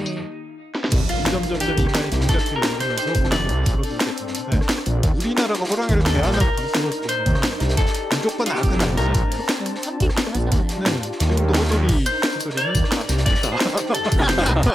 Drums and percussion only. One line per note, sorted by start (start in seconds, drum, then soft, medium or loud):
0.06 closed hi-hat medium
0.06 tambourine medium
0.16 snare soft
0.75 snare medium
0.84 snare medium
0.92 kick loud
0.92 closed hi-hat medium
0.92 closed hi-hat loud
0.92 crash loud
1.09 closed hi-hat medium
1.09 open hi-hat medium
1.25 snare loud
1.25 closed hi-hat medium
1.25 closed hi-hat loud
1.35 cross-stick soft
1.35 snare soft
1.43 cross-stick soft
1.43 closed hi-hat medium
1.54 snare soft
1.60 closed hi-hat loud
1.60 closed hi-hat medium
1.77 kick loud
1.77 closed hi-hat medium
1.87 cross-stick medium
1.87 snare soft
1.94 snare loud
1.94 closed hi-hat loud
1.94 closed hi-hat medium
2.03 cross-stick medium
2.03 snare soft
2.12 snare loud
2.12 closed hi-hat medium
2.21 snare loud
2.21 closed hi-hat medium
2.29 kick loud
2.29 snare loud
2.29 closed hi-hat medium
2.38 snare loud
2.38 closed hi-hat medium
2.46 snare soft
2.46 closed hi-hat medium
2.63 snare loud
2.63 closed hi-hat medium
2.63 closed hi-hat loud
2.72 cross-stick soft
2.72 snare medium
2.80 cross-stick soft
2.80 snare soft
2.80 closed hi-hat medium
2.89 snare soft
2.98 closed hi-hat loud
2.98 closed hi-hat medium
3.06 snare soft
3.15 kick loud
3.15 closed hi-hat medium
3.24 snare soft
3.32 snare loud
3.32 closed hi-hat medium
3.32 closed hi-hat loud
3.49 cross-stick soft
3.49 closed hi-hat medium
3.66 kick loud
3.66 closed hi-hat loud
3.66 closed hi-hat medium
3.83 closed hi-hat medium
3.83 open hi-hat medium
4.00 snare loud
4.00 closed hi-hat loud
4.00 closed hi-hat medium
4.09 cross-stick soft
4.09 snare soft
4.17 closed hi-hat medium
4.27 snare soft
4.35 closed hi-hat medium
4.52 kick loud
4.52 closed hi-hat medium
4.61 cross-stick medium
4.61 snare soft
4.69 snare loud
4.69 closed hi-hat medium
4.78 cross-stick medium
4.78 snare soft
4.86 closed hi-hat medium
5.03 kick loud
5.03 closed hi-hat medium
5.20 snare medium
5.20 closed hi-hat medium
5.38 snare loud
5.38 closed hi-hat medium
5.46 cross-stick soft
5.46 snare soft
5.54 cross-stick soft
5.54 snare medium
5.54 closed hi-hat medium
5.64 snare medium
5.64 closed hi-hat medium
5.68 snare medium
5.68 closed hi-hat medium
5.72 closed hi-hat medium
5.81 snare medium
5.89 kick loud
5.89 closed hi-hat medium
5.99 snare soft
6.05 snare loud
6.05 closed hi-hat medium
6.15 kick medium
6.23 cross-stick soft
6.23 snare loud
6.23 closed hi-hat medium
6.32 snare loud
6.32 closed hi-hat medium
6.40 kick loud
6.40 closed hi-hat medium
6.57 closed hi-hat medium
6.57 open hi-hat medium
6.74 snare loud
6.74 closed hi-hat medium
6.74 closed hi-hat loud
6.84 cross-stick soft
6.84 snare soft
6.92 cross-stick soft
6.92 closed hi-hat medium
7.02 snare soft
7.08 closed hi-hat medium
7.26 kick loud
7.26 closed hi-hat medium
7.34 cross-stick medium
7.34 snare soft
7.43 snare loud
7.43 closed hi-hat medium
7.52 cross-stick medium
7.52 snare soft
7.60 snare loud
7.60 closed hi-hat medium
7.69 snare loud
7.69 closed hi-hat medium
7.77 kick loud
7.77 snare loud
7.77 closed hi-hat medium
7.87 snare loud
7.87 closed hi-hat medium
7.94 snare soft
7.94 closed hi-hat medium
8.12 snare loud
8.12 closed hi-hat medium
8.12 closed hi-hat loud
8.21 cross-stick soft
8.21 snare soft
8.29 cross-stick soft
8.29 snare soft
8.29 closed hi-hat medium
8.39 snare soft
8.46 closed hi-hat medium
8.55 snare medium
8.63 kick loud
8.63 closed hi-hat medium
8.72 snare soft
8.80 snare loud
8.80 closed hi-hat medium
8.98 cross-stick soft
8.98 closed hi-hat medium
9.14 kick loud
9.14 closed hi-hat medium
9.32 closed hi-hat medium
9.32 open hi-hat medium
9.49 snare loud
9.49 closed hi-hat loud
9.58 cross-stick soft
9.58 snare soft
9.66 cross-stick soft
9.66 closed hi-hat medium
9.75 snare soft
9.83 closed hi-hat medium
9.83 closed hi-hat loud
10.00 kick loud
10.00 closed hi-hat medium
10.09 cross-stick medium
10.09 snare soft
10.17 snare loud
10.17 closed hi-hat medium
10.26 cross-stick medium
10.26 snare soft
10.35 closed hi-hat medium
10.52 kick loud
10.52 closed hi-hat loud
10.52 closed hi-hat medium
10.69 snare medium
10.69 closed hi-hat medium
10.86 snare loud
10.86 closed hi-hat loud
10.86 closed hi-hat medium
10.95 cross-stick soft
10.95 snare soft
11.03 closed hi-hat medium
11.12 snare soft
11.20 snare loud
11.20 closed hi-hat medium
11.20 closed hi-hat loud
11.30 cross-stick soft
11.30 snare soft
11.37 closed hi-hat medium
11.54 snare medium
11.54 snare loud
11.54 closed hi-hat medium
11.54 closed hi-hat loud
11.59 snare loud
11.59 closed hi-hat medium
11.64 snare medium
11.64 closed hi-hat medium
11.68 snare medium
11.68 closed hi-hat medium
11.72 cross-stick soft
11.72 snare soft
11.72 closed hi-hat medium
11.89 kick loud
11.89 closed hi-hat medium
11.89 closed hi-hat loud
11.89 crash medium
12.06 closed hi-hat medium
12.06 open hi-hat medium
12.06 tambourine medium
12.23 snare loud
12.23 closed hi-hat loud
12.33 cross-stick soft
12.33 snare soft
12.33 tambourine soft
12.39 cross-stick soft
12.39 closed hi-hat medium
12.39 tambourine medium
12.50 snare medium
12.57 closed hi-hat loud
12.57 closed hi-hat medium
12.75 kick loud
12.75 closed hi-hat medium
12.75 tambourine medium
12.84 cross-stick medium
12.84 snare soft
12.92 snare loud
12.92 closed hi-hat medium
13.01 cross-stick medium
13.01 snare soft
13.01 tambourine soft
13.09 snare loud
13.09 closed hi-hat medium
13.09 tambourine medium
13.18 snare loud
13.18 closed hi-hat medium
13.26 kick loud
13.26 snare loud
13.26 closed hi-hat medium
13.35 snare medium
13.35 closed hi-hat medium
13.43 snare medium
13.43 closed hi-hat medium
13.43 tambourine medium
13.60 snare loud
13.60 closed hi-hat medium
13.60 closed hi-hat loud
13.70 cross-stick soft
13.70 snare medium
13.70 tambourine soft
13.77 cross-stick soft
13.77 snare soft
13.77 closed hi-hat medium
13.77 tambourine medium
13.86 snare soft
13.95 closed hi-hat loud
13.95 closed hi-hat medium
14.04 snare medium
14.12 kick loud
14.12 closed hi-hat medium
14.12 tambourine medium
14.21 snare soft
14.29 snare loud
14.29 closed hi-hat medium
14.29 closed hi-hat loud
14.38 tambourine soft
14.46 cross-stick soft
14.46 closed hi-hat medium
14.46 tambourine medium
14.63 kick loud
14.63 closed hi-hat medium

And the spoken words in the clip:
네. 그래서 점점 점점 인간이 경작지를 늘리면서 호랑이도 줄어들게 되는데 우리나라가 호랑이를 대하는 방식을 보면 무조건 악은 아니잖아요. 그쵸. 섬기기도 하잖아요. 네, 지금도 호돌이 호돌이는 40대다.